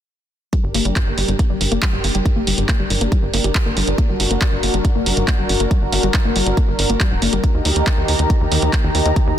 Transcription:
0.53 synth arpeggio sound G3, analog synth pad D4 G4 A#4, kick, closed hi-hat
0.64 analog synth bass G1, synth arpeggio sound G2
0.74 analog synth bass G1, synth arpeggio sound A#3, open hi-hat
0.85 analog synth bass G1, synth arpeggio sound G3, closed hi-hat
0.96 synth arpeggio sound G2, kick, clap, closed hi-hat
1.07 analog synth bass G1, synth arpeggio sound A#3
1.18 analog synth bass G1, synth arpeggio sound G3, open hi-hat
1.28 analog synth bass G1, synth arpeggio sound G2, closed hi-hat
1.39 synth arpeggio sound A#3, kick, closed hi-hat
1.50 analog synth bass G1, synth arpeggio sound G3
1.61 analog synth bass G1, synth arpeggio sound G2, open hi-hat
1.72 analog synth bass G1, synth arpeggio sound A#3, closed hi-hat
1.82 synth arpeggio sound G3, kick, clap, closed hi-hat
1.93 analog synth bass G1, synth arpeggio sound G2
2.04 analog synth bass G1, synth arpeggio sound A#3, open hi-hat
2.15 analog synth bass G1, synth arpeggio sound G3, closed hi-hat
2.26 synth arpeggio sound G2, kick, closed hi-hat
2.36 analog synth bass G1, synth arpeggio sound A#3
2.47 analog synth bass G1, synth arpeggio sound G3, open hi-hat
2.58 analog synth bass G1, synth arpeggio sound G2, closed hi-hat
2.69 synth arpeggio sound A#3, kick, clap, closed hi-hat
2.80 analog synth bass G1, synth arpeggio sound G3
2.90 analog synth bass G1, synth arpeggio sound G2, open hi-hat
3.01 analog synth bass G1, synth arpeggio sound A#3, closed hi-hat
3.12 synth arpeggio sound G3, kick, closed hi-hat
3.23 analog synth bass G1, synth arpeggio sound G2
3.34 analog synth bass G1, synth arpeggio sound A#3, open hi-hat
3.44 analog synth bass G1, synth arpeggio sound G3, closed hi-hat
3.55 synth arpeggio sound G2, kick, clap, closed hi-hat
3.66 analog synth bass G1, synth arpeggio sound A#3
3.77 analog synth bass G1, synth arpeggio sound G3, open hi-hat
3.88 analog synth bass G1, synth arpeggio sound G2, closed hi-hat
3.98 synth arpeggio sound A#3, analog synth pad F#4, kick, closed hi-hat
4.09 analog synth bass G1, synth arpeggio sound G3
4.20 analog synth bass G1, synth arpeggio sound G2, open hi-hat
4.31 analog synth bass G1, synth arpeggio sound A#3, closed hi-hat
4.41 synth arpeggio sound G3, kick, clap, closed hi-hat
4.52 analog synth bass G1, synth arpeggio sound G2
4.63 analog synth bass G1, synth arpeggio sound A#3, open hi-hat
4.74 analog synth bass G1, synth arpeggio sound G3, closed hi-hat
4.85 synth arpeggio sound G2, kick, closed hi-hat
4.95 analog synth bass G1, synth arpeggio sound A#3
5.06 analog synth bass G1, synth arpeggio sound G3, open hi-hat
5.17 analog synth bass G1, synth arpeggio sound G2, closed hi-hat
5.28 synth arpeggio sound A#3, kick, clap, closed hi-hat
5.39 analog synth bass G1, synth arpeggio sound G3
5.49 analog synth bass G1, synth arpeggio sound G2, open hi-hat
5.60 analog synth bass G1, synth arpeggio sound A#3, closed hi-hat
5.71 synth arpeggio sound G3, kick, closed hi-hat
5.82 analog synth bass G1, synth arpeggio sound G2
5.92 analog synth bass G1, synth arpeggio sound A#3, open hi-hat
6.03 analog synth bass G1, synth arpeggio sound G3, closed hi-hat
6.14 synth arpeggio sound G2, kick, clap, closed hi-hat
6.25 analog synth bass G1, synth arpeggio sound A#3
6.36 analog synth bass G1, synth arpeggio sound G3, open hi-hat
6.46 analog synth bass G1, synth arpeggio sound G2, closed hi-hat
6.57 synth arpeggio sound A#3, kick, closed hi-hat
6.68 analog synth bass G1, synth arpeggio sound G3
6.79 analog synth bass G1, synth arpeggio sound G2, open hi-hat
6.90 analog synth bass G1, synth arpeggio sound A#3, closed hi-hat
7.00 synth arpeggio sound G3, kick, clap, closed hi-hat
7.11 analog synth bass D1, synth arpeggio sound G2
7.22 analog synth bass G1, synth arpeggio sound A#3, open hi-hat
7.33 analog synth bass G1, synth arpeggio sound G3, closed hi-hat
7.44 synth arpeggio sound D#2, analog synth pad D#3 D#4 G4 A#5, kick, closed hi-hat
7.55 analog synth bass D#2, synth arpeggio sound D#3
7.65 analog synth bass D#2, synth arpeggio sound D#3, open hi-hat
7.76 synth arpeggio sound D#2, analog synth bass D#2, closed hi-hat
7.87 synth arpeggio sound D#3, kick, clap, closed hi-hat
7.98 analog synth bass D#2, synth arpeggio sound D#3
8.08 synth arpeggio sound D#2, analog synth bass D#2, open hi-hat
8.19 analog synth bass D#2, synth arpeggio sound D#3, closed hi-hat
8.30 synth arpeggio sound D#3, kick, closed hi-hat
8.41 synth arpeggio sound D#2, analog synth bass D#2
8.52 analog synth bass D#2, synth arpeggio sound D#3, open hi-hat
8.62 analog synth bass D#2, synth arpeggio sound D#3, closed hi-hat
8.73 synth arpeggio sound D#2, kick, clap, closed hi-hat
8.84 analog synth bass D#2, synth arpeggio sound D#3
8.95 analog synth bass D#2, synth arpeggio sound D#3, open hi-hat
9.06 analog synth bass D#2, synth arpeggio sound D#2, closed hi-hat
9.16 synth arpeggio sound D#3, kick, closed hi-hat
9.27 analog synth bass D#2, synth arpeggio sound D#3

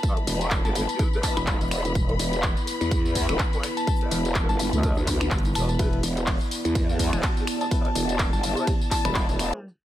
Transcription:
Already playing: analog synth pad B3 E4 B4, synth bell A5, string section B5
0.03 kick, closed hi-hat, tambourine
0.17 closed hi-hat
0.27 wobble bass E1, open hi-hat, tambourine
0.41 closed hi-hat, tambourine
0.51 kick, clap, closed hi-hat, tambourine
0.65 wobble bass G1, synth bell A5, closed hi-hat, tambourine
0.75 open hi-hat, tambourine
0.89 closed hi-hat, tambourine
0.99 kick, closed hi-hat, tambourine
1.13 tambourine
1.23 synth bell A5, kick, clap, open hi-hat, tambourine
1.37 wobble bass E1, synth bell B5, finger snap, closed hi-hat, tambourine
1.47 synth bell B5, kick, clap, closed hi-hat, tambourine
1.61 wobble bass E1, closed hi-hat, tambourine
1.71 finger snap, open hi-hat, tambourine
1.85 closed hi-hat, tambourine
1.95 fm bass E1, kick, closed hi-hat, tambourine
2.09 closed hi-hat
2.19 wobble bass E1, open hi-hat, tambourine
2.33 closed hi-hat, tambourine
2.43 kick, clap, closed hi-hat, tambourine
2.57 closed hi-hat, tambourine
2.67 open hi-hat, tambourine
2.81 wobble bass E2, closed hi-hat, tambourine
2.91 kick, closed hi-hat, tambourine
3.05 tambourine
3.15 kick, open hi-hat, tambourine
3.29 wobble bass E1, finger snap, closed hi-hat, tambourine
3.39 kick, clap, closed hi-hat, tambourine
3.53 closed hi-hat, tambourine
3.63 finger snap, open hi-hat, tambourine
3.77 synth bell A5, closed hi-hat, tambourine
3.87 kick, closed hi-hat, tambourine
4.01 closed hi-hat
4.11 wobble bass E1, open hi-hat, tambourine
4.25 closed hi-hat, tambourine
4.35 kick, clap, closed hi-hat, tambourine
4.49 wobble bass G1, synth bell A5, closed hi-hat, tambourine
4.59 open hi-hat, tambourine
4.73 fm bass D2, closed hi-hat, tambourine
4.83 kick, closed hi-hat, tambourine
4.97 wobble bass D2, tambourine
5.07 kick, clap, open hi-hat, tambourine
5.21 finger snap, closed hi-hat, tambourine
5.31 fm bass G1, kick, clap, closed hi-hat, tambourine
5.45 closed hi-hat, tambourine
5.55 fm bass E1, synth bell A5, finger snap, open hi-hat, tambourine
5.69 synth bell A5, closed hi-hat, tambourine
5.79 fm bass E1, grand piano B3 E4 B4, analog synth pad D5, kick, closed hi-hat, ride, tambourine
5.93 closed hi-hat
6.03 wobble bass E1, open hi-hat, tambourine
6.17 closed hi-hat, tambourine
6.27 kick, clap, closed hi-hat, ride, tambourine
6.41 closed hi-hat, tambourine
6.51 open hi-hat, tambourine
6.65 wobble bass E2, string section A5, closed hi-hat, tambourine
6.75 kick, closed hi-hat, ride, tambourine
6.89 tambourine
6.99 kick, open hi-hat, tambourine
7.13 wobble bass E1, finger snap, closed hi-hat, tambourine
7.23 kick, clap, closed hi-hat, ride, tambourine
7.37 closed hi-hat, tambourine
7.47 finger snap, open hi-hat, tambourine
7.61 synth bell A5, closed hi-hat, tambourine
7.71 grand piano B3 E4 B4, kick, closed hi-hat, ride, tambourine
7.85 closed hi-hat
7.95 wobble bass E1, open hi-hat, tambourine
8.09 closed hi-hat, tambourine
8.19 kick, clap, closed hi-hat, ride, tambourine
8.33 wobble bass G1, synth bell A5, closed hi-hat, tambourine
8.43 open hi-hat, tambourine
8.57 closed hi-hat, tambourine
8.67 kick, closed hi-hat, ride, tambourine
8.81 tambourine
8.91 synth bell A5, kick, clap, open hi-hat, tambourine
9.05 wobble bass E1, synth bell B5, finger snap, closed hi-hat, tambourine
9.15 synth bell B5, kick, clap, closed hi-hat, ride, tambourine
9.29 wobble bass E1, closed hi-hat, tambourine
9.39 finger snap, open hi-hat, tambourine

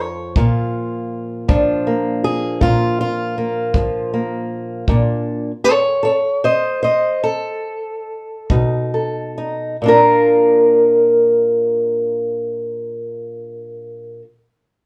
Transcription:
Already playing: steel-string acoustic guitar F2 F3 A3
0.00 steel-string acoustic guitar C#5
0.36 steel-string acoustic guitar A#2 F4, kick
1.48 steel-string acoustic guitar F3 D4, kick
1.87 steel-string acoustic guitar A#3
2.24 steel-string acoustic guitar G#4
2.61 steel-string acoustic guitar A#2 F4, kick
3.01 steel-string acoustic guitar F4
3.38 steel-string acoustic guitar A#3
3.74 steel-string acoustic guitar F3, kick
4.14 steel-string acoustic guitar A#3
4.88 steel-string acoustic guitar A#2 D4, kick
5.64 steel-string acoustic guitar A4 C#5
6.03 steel-string acoustic guitar A4 C#5
6.44 steel-string acoustic guitar C5 D#5
6.83 steel-string acoustic guitar C5 D#5
7.24 steel-string acoustic guitar A4
8.50 steel-string acoustic guitar B2 D#4, kick
8.94 steel-string acoustic guitar A4
9.38 steel-string acoustic guitar D#4
9.82 steel-string acoustic guitar A#2 A#3
9.86 steel-string acoustic guitar D4 F4 A#4

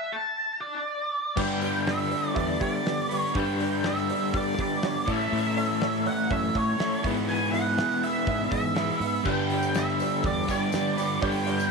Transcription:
Already playing: lead electric guitar E5
0.12 lead electric guitar A5
0.61 lead electric guitar D5
1.36 overdriven electric guitar G2 D3 G3 B3 D4 B4, fingered electric bass G2, upright piano G4 B4 D5, lead electric guitar G5, kick, crash
1.61 upright piano G4 B4 D5, open hi-hat
1.86 upright piano G4 B4 D5, lead electric guitar E5, snare, open hi-hat
2.10 upright piano G4 B4 D5, open hi-hat
2.34 fingered electric bass E2, upright piano G4 B4 E5, lead electric guitar D5, kick, open hi-hat
2.59 fingered electric bass G3, upright piano G4 B4 E5, lead electric guitar D5, kick, open hi-hat
2.85 upright piano G4 B4 D5, snare, open hi-hat
3.09 overdriven electric guitar G3 B3 D4 B4, upright piano G4 B4 D5, open hi-hat
3.14 lead electric guitar C#5
3.34 overdriven electric guitar G2 D3 G3 B3 D4 B4, fingered electric bass G2, upright piano G4 B4 D5, lead electric guitar G5, kick, open hi-hat
3.60 upright piano G4 B4 D5, open hi-hat
3.84 upright piano G4 B4 D5, lead electric guitar E5, snare, open hi-hat
3.97 snare
4.09 upright piano G4 B4 D5, open hi-hat
4.34 fingered electric bass G2, upright piano G4 B4 D5, lead electric guitar D5, kick, open hi-hat
4.59 fingered electric bass G3, upright piano G4 B4 D5, lead electric guitar D5, kick, open hi-hat
4.83 upright piano G4 B4 C#5, snare, open hi-hat
5.05 overdriven electric guitar A2 E3 A3 C#4 E4 A4, fingered electric bass A2, upright piano A4 C#5 E5, kick, open hi-hat
5.11 lead electric guitar E5
5.32 fingered electric bass A2, open hi-hat
5.57 upright piano A4 C#5 E5, open hi-hat
5.81 upright piano A4 C#5 E5, snare, open hi-hat
5.94 snare
6.06 upright piano A4 C#5 E5, lead electric guitar F#5, open hi-hat
6.30 fingered electric bass F#2, upright piano A4 C#5 E5, lead electric guitar E5, kick, open hi-hat
6.55 fingered electric bass A2, upright piano A4 C#5 E5, lead electric guitar C#5, kick, open hi-hat
6.77 overdriven electric guitar A2 A3 C#4 E4 A4, upright piano A4 C#5, snare, open hi-hat
6.81 upright piano E5
7.02 overdriven electric guitar E2 B2 G#3 B3 E4 B4, fingered electric bass G#2, upright piano G#4 B4 E5, kick, open hi-hat
7.06 overdriven electric guitar E3
7.29 lead electric guitar G#5, open hi-hat
7.51 upright piano G#4 B4 E5, lead electric guitar F#5, open hi-hat
7.77 upright piano G#4 B4 E5, snare, open hi-hat
7.91 snare
8.03 upright piano G#4 B4 E5, lead electric guitar E5, open hi-hat
8.27 fingered electric bass G#2, upright piano G#4 B4 E5, kick, open hi-hat
8.51 fingered electric bass G#2, upright piano G#4 B4 E5, lead electric guitar E5, kick, open hi-hat
8.75 overdriven electric guitar G#3 B3 E4 B4, upright piano G#4 B4 E5, snare, open hi-hat
9.00 fingered electric bass G#2, upright piano G#4 B4 E5, open hi-hat
9.24 overdriven electric guitar G2 D3 G3 B3 D4 B4, fingered electric bass G2, upright piano G4 B4 D5, lead electric guitar G5, kick, crash
9.50 upright piano G4 B4 D5, open hi-hat
9.63 tambourine
9.74 upright piano G4 B4 E5, lead electric guitar E5, snare, open hi-hat, tambourine
9.88 snare
9.99 upright piano G4 B4 D5, open hi-hat, tambourine
10.23 fingered electric bass E2, upright piano G4 B4 D5, lead electric guitar D5, kick, open hi-hat, tambourine
10.47 overdriven electric guitar G2 D3 G3, fingered electric bass G3, upright piano G4 B4 D5, lead electric guitar D5, kick, open hi-hat, tambourine
10.71 overdriven electric guitar G2 D3 G3, upright piano G4 B4 D5, snare, open hi-hat, tambourine
10.97 overdriven electric guitar G3 B3 D4 B4, upright piano G4 B4 D5, open hi-hat, tambourine
11.11 tambourine
11.21 overdriven electric guitar G2 D3 G3 B3 D4 B4, fingered electric bass G2, upright piano G4 B4 C#5, lead electric guitar G5, kick, open hi-hat
11.47 upright piano G4 B4 C#5, open hi-hat
11.60 tambourine

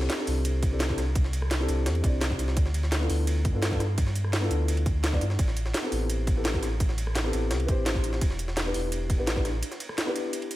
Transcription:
Already playing: felt piano C4 D4 E4 G4 A4
0.01 snare
0.10 snare, closed hi-hat, ride
0.16 felt piano C4 D4 E4 G4, snare
0.21 felt piano A4
0.27 sub bass C2, closed hi-hat, open hi-hat
0.45 closed hi-hat, ride
0.62 kick, closed hi-hat, ride
0.70 felt piano C4 D4 E4 G4 A4
0.80 snare, closed hi-hat, ride
0.88 felt piano C4 D4 E4 G4 A4, kick, snare
0.98 cross-stick, snare, closed hi-hat, ride
1.15 kick, closed hi-hat, ride
1.24 snare
1.33 closed hi-hat, ride
1.42 cross-stick
1.51 snare, closed hi-hat, ride
1.58 felt piano C4 D4 E4 G4, cross-stick, snare
1.62 felt piano A4
1.68 sub bass C2, closed hi-hat, ride
1.86 sub bass E2, snare, closed hi-hat, ride
1.95 ride
2.01 sub bass C2, felt piano C4 D4 E4 G4, kick, closed hi-hat, ride
2.06 felt piano D5
2.21 snare, closed hi-hat, ride
2.30 kick, snare
2.39 closed hi-hat, ride
2.48 snare
2.57 sub bass D2, kick, closed hi-hat, ride
2.66 snare
2.74 closed hi-hat, ride
2.83 snare
2.92 snare, closed hi-hat, ride
2.99 felt piano B3 D4 E4 F4, snare
3.03 felt piano A4
3.10 sub bass D2, closed hi-hat, open hi-hat
3.27 closed hi-hat, ride
3.45 kick, closed hi-hat, ride
3.53 sub bass G2, felt piano B3 D4 E4 F4 A4
3.62 snare, closed hi-hat, ride
3.70 felt piano B3 D4 E4 F4 A4, kick, snare
3.80 cross-stick, snare, closed hi-hat, ride
3.98 kick, closed hi-hat, ride
4.07 snare
4.16 closed hi-hat, ride
4.24 cross-stick
4.33 snare, closed hi-hat, ride
4.40 felt piano B3 D4 E4 F4, cross-stick, snare
4.44 felt piano A4
4.51 sub bass D2, closed hi-hat, ride
4.68 closed hi-hat, ride
4.77 ride
4.86 kick, closed hi-hat, ride
5.04 snare, closed hi-hat, ride
5.12 felt piano B3 D4 E4 F4 D5, kick, snare
5.21 sub bass G2, closed hi-hat, ride
5.30 snare
5.39 sub bass A1, kick, closed hi-hat, ride
5.48 snare
5.57 closed hi-hat, ride
5.66 snare
5.74 snare, closed hi-hat, ride
5.81 felt piano B3 C4 E4 G4, snare
5.85 felt piano A4
5.92 sub bass A1, closed hi-hat, open hi-hat
6.10 closed hi-hat, ride
6.27 kick, closed hi-hat, ride
6.35 felt piano B3 C4 E4 G4 A4
6.45 snare, closed hi-hat, ride
6.53 felt piano B3 C4 E4 G4 A4, kick, snare
6.63 cross-stick, snare, closed hi-hat, ride
6.80 kick, closed hi-hat, ride
6.89 snare
6.98 closed hi-hat, ride
7.07 cross-stick
7.15 snare, closed hi-hat, ride
7.22 felt piano B3 C4 E4 G4, cross-stick, snare
7.27 felt piano A4
7.33 sub bass A1, closed hi-hat, ride
7.51 sub bass C2, snare, closed hi-hat, ride
7.60 ride
7.66 sub bass A1, felt piano C4 E4 G4 B4, kick, closed hi-hat, ride
7.71 felt piano C5
7.86 snare, closed hi-hat, ride
7.95 kick, snare
8.04 closed hi-hat, ride
8.13 snare
8.21 sub bass E1, kick, closed hi-hat, ride
8.30 snare
8.39 closed hi-hat, ride
8.48 snare
8.57 snare, closed hi-hat, ride
8.63 felt piano B3 D4 E4 G4, snare
8.68 felt piano B4
8.74 sub bass E1, closed hi-hat, open hi-hat
8.92 closed hi-hat, ride
9.10 kick, closed hi-hat, ride
9.17 sub bass A1, felt piano B3 D4 E4 G4 B4
9.27 snare, closed hi-hat, ride
9.35 felt piano B3 D4 E4 G4 B4, kick, snare
9.45 cross-stick, snare, closed hi-hat, ride
9.63 closed hi-hat, ride
9.71 snare, closed hi-hat
9.80 closed hi-hat, ride
9.89 cross-stick
9.98 snare, closed hi-hat, ride
10.05 felt piano B3 D4 E4 G4, cross-stick, snare
10.09 felt piano B4
10.16 closed hi-hat, ride
10.33 closed hi-hat, ride
10.42 ride
10.51 closed hi-hat, ride

